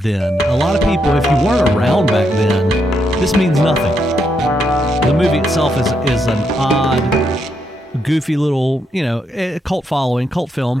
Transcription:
0.21 vibraphone D5
0.40 upright bass E2, high bongo, high conga, high timbale, long guiro, claves
0.61 grand piano E3 E4, high conga, high timbale
0.81 trombone E3, vibraphone G5, high bongo, high conga, high timbale, short guiro
1.02 upright bass C#2, trombone D3, grand piano B3 B4, vibraphone F#5, high conga, short guiro
1.23 trombone C#3, grand piano F4 F5, vibraphone F5, high bongo, high conga, high timbale, long guiro, claves
1.45 trombone B2, grand piano B3 B4, vibraphone D#5, high conga
1.66 upright bass F#2, high bongo, low bongo, high conga, high timbale, short guiro
1.87 grand piano A3 A4, high conga, short guiro
2.07 trombone A2, grand piano F#3 F#4, vibraphone C#5, high bongo, high conga, high timbale, long guiro, claves
2.29 trombone F#2, grand piano A3 A4, vibraphone A4, high bongo, high conga
2.50 high bongo, high conga, high timbale, short guiro
2.71 upright bass B1, grand piano B3 B4, high bongo, high conga, high timbale, short guiro, claves
2.92 high bongo, high conga, long guiro
3.13 upright bass D#2, grand piano A3 A4, high bongo, high conga, high timbale
3.33 upright bass E2, grand piano F#3 F#4, high bongo, low bongo, high conga, high timbale, short guiro, claves
3.55 trombone B2, grand piano G3 G4, vibraphone D5, high conga, short guiro
3.76 high bongo, high conga, high timbale, long guiro, claves
3.97 grand piano E3 E4, high conga, high timbale
4.13 trombone D3, vibraphone F#5
4.18 trombone E3, vibraphone G5, high bongo, high conga, high timbale, short guiro
4.39 upright bass B1, trombone D3, grand piano B3 B4, vibraphone F#5, high conga, short guiro
4.60 grand piano E4 E5, high bongo, high conga, high timbale, long guiro, claves
4.81 grand piano B3 B4, high conga
5.02 upright bass E2, trombone B2, vibraphone D5, high bongo, low bongo, high conga, high timbale, low timbale, short guiro
5.23 trombone B2, grand piano G3 G4, vibraphone E5, high conga, short guiro
5.44 grand piano E3 E4, high bongo, high conga, high timbale, long guiro, claves
5.65 grand piano G3 G4, high bongo, high conga
5.86 high bongo, high conga, high timbale, short guiro
6.07 upright bass B1, grand piano B3 B4, high bongo, high conga, high timbale, short guiro, claves
6.28 high bongo, high conga, long guiro
6.49 upright bass D2, grand piano G3 G4, high bongo, high conga, high timbale
6.70 upright bass E2, grand piano E3 E4, high bongo, high conga, high timbale, short guiro, claves
6.84 high bongo
6.92 grand piano G3 G4, high conga, low timbale, short guiro
6.98 low bongo
7.12 upright bass E2, grand piano E3 B3 D4 E4 F#4 G4, low bongo, low conga, low timbale, long guiro, claves

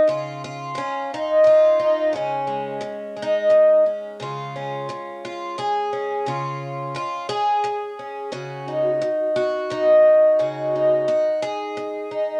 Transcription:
0.07 twelve-string acoustic guitar C#3 F4
0.44 twelve-string acoustic guitar F4
0.75 twelve-string acoustic guitar C#4, muted twelve-string acoustic guitar stroke
1.14 twelve-string acoustic guitar D#4
1.44 twelve-string acoustic guitar F4, muted twelve-string acoustic guitar stroke
1.79 twelve-string acoustic guitar D#4
2.13 twelve-string acoustic guitar C#3 C#4
2.47 twelve-string acoustic guitar G#3
2.81 muted twelve-string acoustic guitar stroke
3.16 twelve-string acoustic guitar G#3
3.22 twelve-string acoustic guitar D#4
3.50 muted twelve-string acoustic guitar stroke
3.86 twelve-string acoustic guitar C#4
4.20 twelve-string acoustic guitar C#3 F4
4.56 twelve-string acoustic guitar C#4
4.89 muted twelve-string acoustic guitar stroke
5.25 twelve-string acoustic guitar F4
5.58 twelve-string acoustic guitar G#4, muted twelve-string acoustic guitar stroke
5.93 twelve-string acoustic guitar C#4
6.26 twelve-string acoustic guitar C#3 F4
6.95 twelve-string acoustic guitar F4, muted twelve-string acoustic guitar stroke
7.29 twelve-string acoustic guitar G#4
7.64 muted twelve-string acoustic guitar stroke
7.99 twelve-string acoustic guitar C#4
8.32 twelve-string acoustic guitar C#3 F#4
8.68 twelve-string acoustic guitar D#4
9.01 muted twelve-string acoustic guitar stroke
9.36 twelve-string acoustic guitar F#4
9.70 twelve-string acoustic guitar D#4, muted twelve-string acoustic guitar stroke
10.39 twelve-string acoustic guitar C#3 F#4
10.76 twelve-string acoustic guitar D#4
11.08 twelve-string acoustic guitar F#4, muted twelve-string acoustic guitar stroke
11.42 twelve-string acoustic guitar G#4
11.77 muted twelve-string acoustic guitar stroke
12.11 twelve-string acoustic guitar D#4

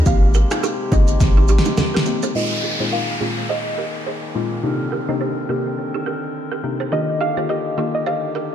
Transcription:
0.06 808-style bass G#1, harmonium C3 G#3 G4, synth pluck A#3 C4 D#4 G4 F5, kick, low conga, shaker
0.34 balafon G4 A#4, shaker
0.51 synth pluck A#3 C4 D#4 G4, balafon F4 G#4, finger snap, cross-stick, shaker
0.63 balafon D#4 G4, high bongo, shaker
0.91 808-style bass G1, synth pluck A#3 C4 D#4 G4 D#5, balafon F4 G#4, kick, high bongo, low bongo, shaker
1.08 shaker
1.20 808-style bass G#1, kick, snare, low conga, shaker
1.37 balafon D#4 G4
1.48 balafon D#4 G4, shaker
1.58 snare
1.65 low bongo, shaker
1.77 snare, high bongo, low conga, shaker
1.94 balafon G4 A#4, snare
2.06 synth pluck A#3 C4 D#4 G4, shaker
2.23 balafon G#4 C5, high bongo, shaker
2.35 synth pluck A#2 G#3 C4 D#4 F4 D#5, harmonium D#3 A#3 G#4, balafon F4 A#4, downlifter
2.63 balafon F4 G#4
2.80 synth pluck A#2 G#3 C4 D#4 F4, balafon G#4 C5
2.92 balafon F4 A#4, synth pluck F5
3.20 synth pluck A#2 G#3 C4 D#4 F4, balafon F4 G#4
3.49 balafon G#4 C5, synth pluck D#5
3.78 balafon G4 A#4
4.06 balafon G#4 C5
4.35 synth pluck A#2 G#3 C4 D#4 F4
4.63 synth pluck C3 A#3 D4 D#4 G4, harmonium D3 C4 A#4
4.92 balafon G4 A#4
5.08 synth pluck C3 A#3 D4 D#4 G4, balafon C5 D#5
5.21 balafon G4 C5
5.49 synth pluck C3 A#3 D4 D#4 G4, balafon G4 A#4
5.94 balafon D#4 G4
6.06 balafon G4 A#4
6.52 balafon G4 A#4
6.63 synth pluck C3 A#3 D4 D#4 G4
6.80 balafon G#4 C5
6.92 synth pluck D#3 A#3 D4 F4 G4 D#5, harmonium G4, balafon G4 A#4
7.21 balafon D#4 G4, synth pluck F5
7.37 synth pluck D#3 A#3 D4 F4 G4, balafon G#4 C5
7.49 balafon G4 A#4, synth pluck D#5
7.77 synth pluck D#3 A#3 D4 F4 G4, balafon D#4 G4
7.95 synth pluck D#5
8.06 balafon G4 C5, synth pluck F5
8.35 balafon G4 A#4

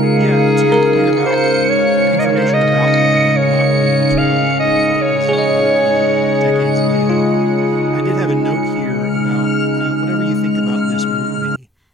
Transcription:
Already playing: ambient pad C#3 G#3 D#4 A#4 F5, tine electric piano F4, synth texture C#7
0.02 clarinet G#4
0.72 tine electric piano A#4
1.26 clarinet C5
1.69 clarinet C#5
2.19 clarinet D#5
2.25 clarinet C#5
2.37 clarinet C5
2.48 clarinet C#5
2.54 clarinet D#5
2.90 ambient pad G#4
3.36 clarinet C#5
4.18 clarinet F5
4.32 ambient pad D#5
4.60 clarinet D#5
5.02 clarinet C#5
5.29 tine electric piano G#4
5.33 tine electric piano C#5
5.38 tine electric piano D#5
7.10 tine electric piano F4
8.36 harmonium C#3 C#4, synth texture F6

